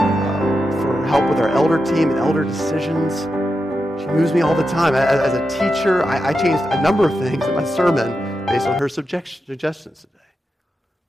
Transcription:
<<
  \new Staff \with { instrumentName = "Grand piano" } { \time 12/8 \key g \mixolydian \tempo 4. = 55 a''4. g''1 r8 | c''8. e''16 d''8 e''4 f''16 a''16 g''4 d''8 e''4 g''16 f''16 | }
  \new Staff \with { instrumentName = "Grand piano" } { \clef bass \time 12/8 \key g \mixolydian <g,, g,>8 <g c' e'>8 <g c' e'>8 <g c' e'>8 <g c' e'>8 <g c' e'>8 g,8 <g b d'>8 <g b d'>8 <g b d'>8 <g b d'>8 <g b d'>8 | c,8 g8 c'8 g8 g,8 g8 g,8 g8 c'8 g8 g,8 g8 | }
>>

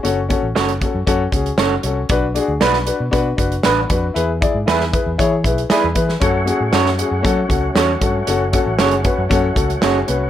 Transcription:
<<
  \new Staff \with { instrumentName = "Clean electric guitar" } { \time 4/4 \key fis \minor \tempo 4 = 116 r4 <cis' fis' a' cis''>8 r4. <cis' fis' a' cis''>8 r8 | r4 <b d' fis' b'>8 r4. <b d' fis' b'>8 r8 | r4 <b e' gis' b'>8 r4. <b e' gis' b'>8 r8 | r4 <cis' fis' a' cis''>8 r4. <cis' fis' a' cis''>8 r8 |
r4 <cis' fis' a' cis''>8 r4. <cis' fis' a' cis''>8 r8 | }
  \new Staff \with { instrumentName = "Upright piano" } { \time 4/4 \key fis \minor <cis' fis' a'>8 <cis' fis' a'>8 <cis' fis' a'>8 <cis' fis' a'>8 <cis' fis' a'>8 <cis' fis' gis'>8 <cis' fis' a'>8 <cis' fis' a'>8 | <d' fis' b'>8 <d' fis' gis'>8 <d' fis' b'>8 <d' fis' b'>8 <d' fis' b'>8 <d' fis' b'>8 <d' fis' b'>8 <d' fis' b'>8 | <e' gis' b'>8 <e' gis' d''>8 <e' gis' b'>8 <e' gis' b'>8 <e' gis' cis''>8 <e' gis' b'>8 <e' gis' d''>8 <e' gis' b'>8 | <cis' fis' a'>8 <cis' fis' gis'>8 <cis' fis' a'>8 <cis' fis' gis'>8 <cis' fis' a'>8 <cis' fis' a'>8 <cis' fis' a'>8 <cis' fis' a'>8 |
<cis' fis' a'>8 <cis' fis' a'>8 <cis' fis' gis'>8 <cis' fis' b'>8 <cis' fis' a'>8 <cis' fis' a'>8 <cis' fis' gis'>8 <cis' fis' b'>8 | }
  \new Staff \with { instrumentName = "Tonewheel organ" } { \time 4/4 \key fis \minor r1 | r1 | r1 | <fis a cis' fis'>1~ |
<fis a cis' fis'>1 | }
  \new Staff \with { instrumentName = "Fingered electric bass" } { \clef bass \time 4/4 \key fis \minor fis,,8. a,,16 fis,,8. fis,16 fis,8 cis,8 fis,,8 bis,,8 | b,,8. d,16 b,,8. b,16 b,8 fis,,8 a,,8 eis,8 | e,8. gis,16 e,8. e,16 e8 b,,8 r16 e,16 e8 | fis,8. a,16 fis,8. fis,16 fis8 cis,8 e,8 g,8 |
fis,,8. a,,16 fis,,8. fis,16 fis,8 cis,8 fis,,8 bis,,8 | }
  \new DrumStaff \with { instrumentName = "Drums" } \drummode { \time 4/4 hh8 <hh bd>8 <hh sn>16 hh16 <hh bd>8 <hh bd>8 <hh bd>16 hh16 <hh sn>8 hh8 | <hh bd>8 hh8 <hh sn>16 sn16 hh8 <hh bd>8 <hh bd>16 hh16 <hh sn>8 <hh bd>8 | hh8 <hh bd>8 <hh sn>16 sn16 <hh bd>8 <hh bd>8 <hh bd>16 hh16 <hh sn>8 <hh bd>16 sn16 | <hh bd>8 hh8 <hh sn>16 sn16 hh8 <hh bd>8 <hh bd>8 <hh sn>8 <hh bd>8 |
hh8 <hh bd>8 <hh sn>16 hh16 <hh bd>8 <hh bd>8 <hh bd>16 hh16 <hh sn>8 hh8 | }
>>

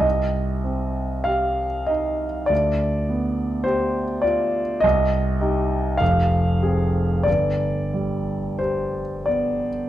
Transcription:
\new Staff \with { instrumentName = "Grand piano" } { \time 4/4 \key c \minor \tempo 4 = 49 << { ees''4 f''8 ees''8 d''4 c''8 d''8 | ees''4 f''4 d''4 c''8 d''8 | } \\ { c,8 c'8 g'8 ees'8 d,8 b8 g'8 f'8 | c,8 <ees' g'>8 f,,8 <c' aes'>8 g,,8 g8 g'8 b8 | } >> }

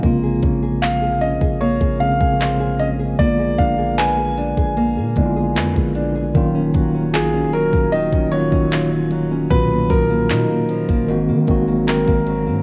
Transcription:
<<
  \new Staff \with { instrumentName = "Grand piano" } { \time 4/4 \key bes \minor \tempo 4 = 76 r4 f''8 ees''8 des''8 f''4 ees''8 | d''8 f''8 aes''2~ aes''8 r8 | r4 aes'8 bes'8 ees''8 des''4 r8 | b'8 ais'2~ ais'8 bes'4 | }
  \new Staff \with { instrumentName = "Nylon-string guitar" } { \time 4/4 \key bes \minor bes16 aes'16 des'16 aes'8 aes'16 des'16 aes'16 bes16 aes'16 des'16 aes'16 c''16 aes'16 des'16 aes'16 | bes16 aes'16 d'16 aes'16 ces''16 aes'16 d'16 aes'16 bes16 aes'16 d'16 aes'16 ces''16 aes'16 d'16 aes'16 | ees16 des'16 ges16 des'16 f'16 des'16 ges16 des'16 ees16 des'16 ges16 des'16 f'16 des'16 ges16 des'16 | b,16 ais16 eis16 ais16 dis'16 ais16 eis16 ais16 aes,16 bes16 ges16 bes16 c'16 bes16 ges16 bes16 | }
  \new Staff \with { instrumentName = "Tine electric piano" } { \time 4/4 \key bes \minor <c des aes bes c' f'>4. r4 <des aes bes c' aes'>4 r8 | <d aes bes ces' f'>4. r4 <d aes bes ces' e' f'>4 r8 | <ees ges bes des' f'>4. r4 <ees ges bes des' f'>4 r8 | <ais, dis fis cis' eis'>4. r8 <ees aes bes c' ges'>8 <ees aes bes c' ges'>4 r8 | }
  \new Staff \with { instrumentName = "808-style bass" } { \clef bass \time 4/4 \key bes \minor bes,,8 bes,,4~ bes,,16 bes,,8 bes,,8 bes,,4~ bes,,16 | bes,,8 bes,,4~ bes,,16 bes,,8 bes,16 bes,,8 f,16 bes,,8. | ees,,8 ees,,8 bes,,16. ees,,16. ees,,8 ees,,8 ees,,4~ ees,,16 | b,,8 b,,8 b,16 r8 aes,,8 ees16 aes,,8. aes,,8 aes,16 | }
  \new DrumStaff \with { instrumentName = "Drums" } \drummode { \time 4/4 <hh bd>8 <hh bd>8 <hc hh>8 hh16 bd16 hh16 bd16 hh16 bd16 <hc hh>8 hh8 | <hh bd>8 <hh bd>8 <hc hh>8 hh16 bd16 hh8 <hh bd>8 <hc hh>16 bd16 hh8 | <hh bd>8 <hh bd>8 <hc hh>8 hh16 bd16 hh16 bd16 hh16 bd16 <hc hh>8 hh8 | <hh bd>8 <hh bd>8 <hc hh>8 hh16 bd16 hh8 <hh bd>8 <hc hh>16 bd16 hh8 | }
>>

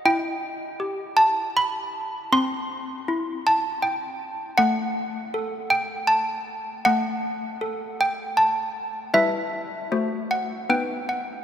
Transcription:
\new Staff \with { instrumentName = "Handbells" } { \time 3/4 \key e \minor \tempo 4 = 79 << { g''4. a''8 b''4 | c'''4. a''8 g''4 | fis''4. g''8 a''4 | fis''4. g''8 a''4 |
e''4. fis''8 g''8 fis''8 | } \\ { e'4 g'2 | c'4 e'2 | a4 a'2 | a4 a'2 |
<g e' b'>4 <a fis' c''>4 <b dis' b'>4 | } >> }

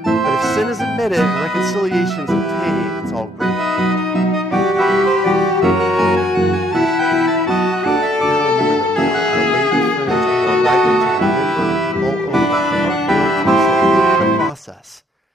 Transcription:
<<
  \new Staff \with { instrumentName = "Bandoneon" } { \time 3/4 \key e \minor \tempo 4 = 162 << { a''8 g''8 fis''8 fis''8 g''8 r8 | fis''8 e''8 dis''8 dis''8 fis''8 e''16 dis''16 | b'2 r4 | fis''8 e''8 dis''8 dis''8 e''8 dis''8 |
d''8. e''8. c''8 d''8. r16 | e''8 fis''8 gis''8 gis''8 fis''8 gis''8 | a''8. g''8. a''8 a''8. r16 | fis''8 e''8 d''8 d''8 e''8 r8 |
gis''8 fis''8 e''8 e''8 fis''8 r8 | fis''8 e''8 dis''8 dis''4 e''8 | e''2 r4 | fis''8 e''8 d''8 fis''8 e''4 |
c''2 c''8 b'8 | } \\ { <c'' e''>4. r4. | <b' dis''>4. r4. | <e' g'>2 r4 | <b' dis''>4. r4. |
<fis' g'>8. <g' b'>4~ <g' b'>16 <fis' g'>4 | <ais' cis''>4. r4. | <e'' fis''>8. <b' e''>4~ <b' e''>16 <dis'' fis''>4 | <a' d''>4. r4. |
e''4. r4. | <a' dis''>4. <fis' a'>4. | <g' b'>2 r4 | <b' d''>4. r8 <g' b'>4 |
<e' g'>2 r4 | } >> }
  \new Staff \with { instrumentName = "Cello" } { \time 3/4 \key e \minor r2. | r2. | r2. | dis'2. |
g'2. | fis'2. | e'2 fis'4 | a'2. |
gis'2. | fis'2. | e'2 g'4 | d'2. |
e'4 g'8 fis'8 e'4 | }
  \new Staff \with { instrumentName = "Nylon-string guitar" } { \clef bass \time 3/4 \key e \minor <a, e a c' e'>16 r8. <a, e a c' e'>8 r8 <a, e a c' e'>8 r8 | <b, fis b dis' fis'>16 r8. <b, fis b dis' fis'>8 r8 <b, fis b dis' fis'>8 r8 | <e, b, e g b e'>16 r8. <e, b, e g b e'>8 r8 <e, b, e g b e'>8 r8 | <b, fis b dis' fis'>16 r8. <b, fis b dis' fis'>8 r8 <b, fis b dis' fis'>8 r8 |
<e, b, e g b fis'>16 r8. <e, b, e g b fis'>8 r8 <e, b, e g b fis'>8 r8 | <fis, cis e ais cis' fis'>16 r8. <fis, cis e ais cis' fis'>8 r8 <fis, cis e ais cis' fis'>8 r8 | <b, e b e' fis'>16 r8. <b, e b e' fis'>8 r8 <b, fis b dis' fis'>8 r8 | <d a d' fis'>16 r8. <d a d' fis'>8 r8 <d a d' fis'>8 r8 |
<cis e ais cis' fis'>16 r8. <cis e ais cis' fis'>8 r8 <cis e ais cis' fis'>8 r8 | <b, dis a b fis'>16 r8. <b, dis a b fis'>8 r8 <b, dis a b fis'>8 r8 | <e, b, e g b e'>16 r8. <e, b, e g b e'>8 r8 <e, b, e g b e'>8 r8 | <e, b, d g b e'>16 r8. <e, b, d g b e'>8 r8 <e, b, d g b e'>8 r8 |
<a, e g c' e'>16 r8. <a, e g c' e'>8 r8 <a, e g c' e'>8 r8 | }
>>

